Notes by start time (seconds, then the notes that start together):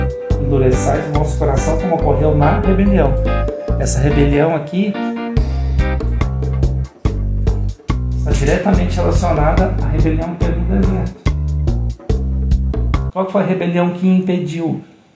Already playing: B4
0.10 closed hi-hat
0.30 G1, kick, closed hi-hat, high bongo
0.72 G1 G3 B3 D4 G4, kick, closed hi-hat, high bongo
0.95 G3 B3 D4 G4, closed hi-hat
1.14 B1, kick, cross-stick, closed hi-hat
1.37 closed hi-hat
1.56 G1 G3 B3 D4 G4, kick, closed hi-hat, low bongo
1.61 B4
1.79 G3 B3 D4 G4, closed hi-hat
1.99 F1 C5, high bongo
2.41 G#3 C4 F4 G#4
2.64 G1 G#3 C4 F4 G#4, high bongo
2.85 G#1 C5
3.05 high bongo
3.25 G#3 C4 F4 G#4 D5, high bongo, low bongo
3.48 high bongo
3.68 A#1, high bongo
4.10 A#1 A#3 D4 F4 A#4, high bongo
4.32 A#3 D4 F4 A#4
4.94 A#3 D4 F4 A#4
5.16 A#3 D4 F4 A#4
5.37 C2, kick, crash, high bongo
5.79 G3 C4 D#4 G4, kick, closed hi-hat
6.00 A#1, high bongo
6.21 C2, kick, cross-stick, closed hi-hat
6.42 closed hi-hat, high bongo
6.63 kick, closed hi-hat, high bongo, low bongo
6.84 closed hi-hat
7.05 G1, kick, cross-stick, closed hi-hat, high bongo
7.47 G1, kick, closed hi-hat, high bongo
7.69 closed hi-hat
7.88 B1, kick, cross-stick, closed hi-hat
8.12 closed hi-hat
8.31 G1, kick, closed hi-hat, low bongo
8.53 closed hi-hat
8.73 F1, kick, closed hi-hat, high bongo
9.15 kick, closed hi-hat
9.36 G1, high bongo
9.57 G#1, kick, cross-stick, closed hi-hat
9.78 closed hi-hat, high bongo
9.98 kick, closed hi-hat, high bongo, low bongo
10.22 closed hi-hat
10.41 A#1, kick, cross-stick, closed hi-hat, high bongo
10.83 A#1, kick, closed hi-hat, high bongo
11.06 closed hi-hat
11.26 D2, kick, cross-stick, closed hi-hat
11.48 closed hi-hat
11.67 A#1, kick, closed hi-hat, low bongo
11.90 closed hi-hat
12.10 C2, kick, closed hi-hat, high bongo
12.51 kick, closed hi-hat
12.74 A#1, high bongo
12.94 C2, kick, cross-stick, closed hi-hat